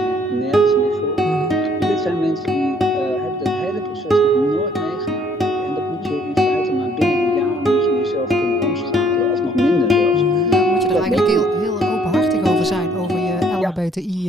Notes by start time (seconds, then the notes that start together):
Already playing: F#4
0.53 G#4
1.18 F#4
1.50 D#4
1.82 F#4
2.48 F#4
2.81 F#4
3.46 F#4
4.10 G#4
4.75 F#4
5.07 D#4
5.40 F#4
6.05 F#4
6.37 F#4
7.01 F4
7.65 G#4
8.30 F4
8.62 C#4
8.94 F4
9.58 F4
9.90 F4
10.52 F#4
11.17 G#4
11.81 F#4
12.14 D#4
12.45 F#4
13.10 F#4
13.42 F#4